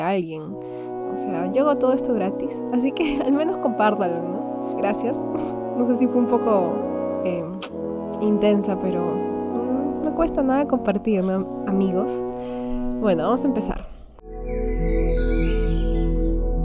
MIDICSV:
0, 0, Header, 1, 5, 480
1, 0, Start_track
1, 0, Key_signature, 5, "major"
1, 0, Tempo, 983607
1, 249, Time_signature, 3, 2, 24, 8
1, 739, Tempo, 934579
1, 1219, Tempo, 868307
1, 3139, Tempo, 899550
1, 5059, Tempo, 924499
1, 6019, Tempo, 969305
1, 6499, Tempo, 881057
1, 7256, End_track
2, 0, Start_track
2, 0, Title_t, "French horn"
2, 0, Program_c, 0, 60
2, 246, Note_on_c, 0, 66, 66
2, 735, Note_on_c, 0, 71, 58
2, 743, Note_off_c, 0, 66, 0
2, 1220, Note_on_c, 0, 70, 55
2, 1228, Note_off_c, 0, 71, 0
2, 1468, Note_on_c, 0, 68, 52
2, 1477, Note_off_c, 0, 70, 0
2, 1698, Note_off_c, 0, 68, 0
2, 1702, Note_on_c, 0, 66, 69
2, 2178, Note_off_c, 0, 66, 0
2, 2190, Note_on_c, 0, 63, 53
2, 2416, Note_on_c, 0, 64, 54
2, 2424, Note_off_c, 0, 63, 0
2, 2651, Note_on_c, 0, 66, 64
2, 2660, Note_off_c, 0, 64, 0
2, 3122, Note_off_c, 0, 66, 0
2, 3126, Note_on_c, 0, 68, 85
2, 3617, Note_on_c, 0, 73, 81
2, 3625, Note_off_c, 0, 68, 0
2, 3945, Note_off_c, 0, 73, 0
2, 4089, Note_on_c, 0, 71, 54
2, 4315, Note_off_c, 0, 71, 0
2, 4331, Note_on_c, 0, 68, 66
2, 4561, Note_off_c, 0, 68, 0
2, 4564, Note_on_c, 0, 68, 82
2, 5059, Note_on_c, 0, 66, 53
2, 5067, Note_off_c, 0, 68, 0
2, 5779, Note_off_c, 0, 66, 0
2, 6012, Note_on_c, 0, 66, 70
2, 6486, Note_on_c, 0, 71, 55
2, 6494, Note_off_c, 0, 66, 0
2, 6978, Note_on_c, 0, 70, 61
2, 6986, Note_off_c, 0, 71, 0
2, 7217, Note_off_c, 0, 70, 0
2, 7225, Note_on_c, 0, 68, 69
2, 7256, Note_off_c, 0, 68, 0
2, 7256, End_track
3, 0, Start_track
3, 0, Title_t, "French horn"
3, 0, Program_c, 1, 60
3, 252, Note_on_c, 1, 59, 38
3, 494, Note_on_c, 1, 61, 39
3, 501, Note_off_c, 1, 59, 0
3, 736, Note_on_c, 1, 59, 43
3, 743, Note_off_c, 1, 61, 0
3, 976, Note_on_c, 1, 63, 43
3, 984, Note_off_c, 1, 59, 0
3, 1707, Note_off_c, 1, 63, 0
3, 1710, Note_on_c, 1, 63, 50
3, 1951, Note_on_c, 1, 61, 44
3, 1959, Note_off_c, 1, 63, 0
3, 2190, Note_on_c, 1, 66, 57
3, 2199, Note_off_c, 1, 61, 0
3, 2673, Note_on_c, 1, 63, 59
3, 2681, Note_off_c, 1, 66, 0
3, 2900, Note_on_c, 1, 61, 46
3, 2908, Note_off_c, 1, 63, 0
3, 3131, Note_off_c, 1, 61, 0
3, 3134, Note_on_c, 1, 59, 50
3, 3375, Note_on_c, 1, 61, 59
3, 3383, Note_off_c, 1, 59, 0
3, 3622, Note_on_c, 1, 63, 57
3, 3630, Note_off_c, 1, 61, 0
3, 3948, Note_off_c, 1, 63, 0
3, 4092, Note_on_c, 1, 64, 60
3, 4580, Note_on_c, 1, 63, 55
3, 4588, Note_off_c, 1, 64, 0
3, 5781, Note_off_c, 1, 63, 0
3, 6013, Note_on_c, 1, 61, 53
3, 6247, Note_on_c, 1, 59, 46
3, 6254, Note_off_c, 1, 61, 0
3, 6974, Note_on_c, 1, 54, 48
3, 6982, Note_off_c, 1, 59, 0
3, 7256, Note_off_c, 1, 54, 0
3, 7256, End_track
4, 0, Start_track
4, 0, Title_t, "French horn"
4, 0, Program_c, 2, 60
4, 242, Note_on_c, 2, 63, 36
4, 471, Note_off_c, 2, 63, 0
4, 489, Note_on_c, 2, 61, 34
4, 1216, Note_on_c, 2, 59, 41
4, 1224, Note_off_c, 2, 61, 0
4, 1701, Note_off_c, 2, 59, 0
4, 1704, Note_on_c, 2, 63, 42
4, 1953, Note_on_c, 2, 61, 46
4, 1961, Note_off_c, 2, 63, 0
4, 3136, Note_on_c, 2, 59, 48
4, 3144, Note_off_c, 2, 61, 0
4, 3949, Note_off_c, 2, 59, 0
4, 4094, Note_on_c, 2, 56, 50
4, 4574, Note_on_c, 2, 59, 40
4, 4582, Note_off_c, 2, 56, 0
4, 5525, Note_on_c, 2, 58, 39
4, 5533, Note_off_c, 2, 59, 0
4, 5842, Note_off_c, 2, 58, 0
4, 6014, Note_on_c, 2, 59, 39
4, 6477, Note_off_c, 2, 59, 0
4, 6495, Note_on_c, 2, 59, 41
4, 6972, Note_off_c, 2, 59, 0
4, 6981, Note_on_c, 2, 61, 48
4, 7256, Note_off_c, 2, 61, 0
4, 7256, End_track
5, 0, Start_track
5, 0, Title_t, "French horn"
5, 0, Program_c, 3, 60
5, 243, Note_on_c, 3, 47, 39
5, 1686, Note_off_c, 3, 47, 0
5, 1709, Note_on_c, 3, 47, 42
5, 2664, Note_on_c, 3, 46, 49
5, 2673, Note_off_c, 3, 47, 0
5, 3131, Note_off_c, 3, 46, 0
5, 3134, Note_on_c, 3, 44, 56
5, 3616, Note_on_c, 3, 42, 55
5, 3624, Note_off_c, 3, 44, 0
5, 3945, Note_off_c, 3, 42, 0
5, 4094, Note_on_c, 3, 40, 53
5, 4553, Note_off_c, 3, 40, 0
5, 4573, Note_on_c, 3, 42, 45
5, 5517, Note_off_c, 3, 42, 0
5, 5532, Note_on_c, 3, 42, 42
5, 5839, Note_off_c, 3, 42, 0
5, 6014, Note_on_c, 3, 47, 44
5, 7256, Note_off_c, 3, 47, 0
5, 7256, End_track
0, 0, End_of_file